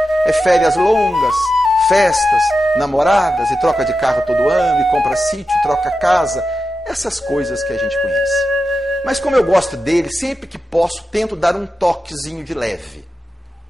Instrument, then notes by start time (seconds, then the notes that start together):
flute
0.08 D#5
0.40 F#5
0.76 G#5
0.93 G#5
1.12 B5
1.30 C#6
1.45 B5
1.65 A5
1.98 G#5
2.09 A5
2.17 G#5
2.50 D#5
3.02 E5
3.15 G#5
3.22 F#5
3.38 G#5
3.54 F#5
3.73 E5
4.07 D#5
4.26 D#5
4.59 F#5
4.95 G#5
5.12 D#5
5.48 G#5
5.65 F#5
5.92 E5
6.00 D#5
6.17 E5
7.21 C#5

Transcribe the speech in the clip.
É férias longas, festas, namoradas, e troca de carro todo ano, e compra sítio, troca casa, essas coisas que a gente conhece. Mas como eu gosto dele, sempre que posso, tento dar um toquezinho de leve.